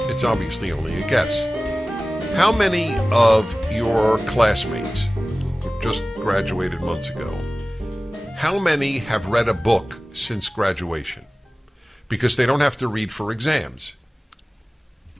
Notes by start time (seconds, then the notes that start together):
Already playing: C4 C5
0.00 C2, hi-hat pedal, ride
0.21 D#3 G#3 A#3 D4 F4 A#4, ride
0.33 A#1, ride
0.54 ride
0.66 F1, hi-hat pedal, ride
0.88 D#3 G#3 D4 F4, ride
0.99 G1 D#4 D#5, ride
1.20 D4, snare
1.24 D5
1.32 A#1, ride
1.53 C4 D#4 F4 G4 G#4 D#5
1.65 D2, hi-hat pedal, ride
1.86 F3 A#3 D#4 G4 G5, ride
1.98 D#2 D#4 D#5, hi-hat pedal, ride
2.19 D4 D5, snare
2.31 F2 G3 C4 F4 G#4, ride
2.44 D4 D5
2.53 D#4 D#5, kick, ride
2.64 G#2
2.87 F3 A#3 D#4 G4 G5
2.97 G2 C4 C5, hi-hat pedal, ride
3.08 snare
3.18 A#3 A#4, snare, ride
3.30 F2, ride
3.51 C4 C5, kick, ride
3.62 D#2 D4, hi-hat pedal, ride
3.66 D5
3.84 G#3 D4 G4 A#4, ride
3.95 A#1 D#4 D#5, hi-hat pedal
4.17 F4 F5, snare, ride
4.28 C2, ride
4.62 A#1 F3 A#3 D#4 G4, hi-hat pedal, ride
4.83 snare
4.94 G1, ride
5.15 F3 A#3 D#4 G4
5.28 F1, open hi-hat
5.61 C5, closed hi-hat
5.82 G#3 D4 G4 A4 A#4
5.94 A#4, closed hi-hat
6.15 G#3 D4 G4 A#4 C5, open hi-hat
6.27 F1 D5, open hi-hat
6.50 F4
6.60 G#4, open hi-hat
6.81 G#3 D4 G4 A#4 C5
6.92 C2 D5, closed hi-hat
7.14 F3 A#3 D#4 G4 C5
7.25 F1 A#4, open hi-hat
7.59 closed hi-hat
7.79 G#3 D4 G4 A#4, kick, open hi-hat
7.91 closed hi-hat
8.13 D#5, snare, open hi-hat
8.24 F1 F5, open hi-hat
8.48 G5
8.57 closed hi-hat
8.78 D#3 G#3 D4 F4, open hi-hat
8.90 open hi-hat
9.13 D#5
9.23 C2 F5, open hi-hat
9.47 G5
9.55 closed hi-hat
9.77 F3 A#3 D#4 G4
9.88 D#2, closed hi-hat
10.10 open hi-hat
10.21 A#1, open hi-hat
10.26 A#5
10.46 G#5
10.55 G5, closed hi-hat
10.76 F3 A#3 D#4 G4 F5, snare, open hi-hat
10.88 G5, open hi-hat
11.09 F5, muted upright bass stroke
11.21 C2 D#5, open hi-hat
11.43 C4 F4 G4 G#4 G5
11.54 closed hi-hat
11.76 F3 A#3 D#4 A#4, open hi-hat
11.88 D#2, closed hi-hat
12.12 C6
12.20 A#1 A#5, open hi-hat
12.45 G#5
12.54 G5, closed hi-hat
12.74 F3 A#3 D#4 G4 G5
12.87 open hi-hat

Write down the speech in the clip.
it's obviously only a guess, how many of your classmates just graduated months ago? How many have read a book since graduation? Because they don't have to read for exams.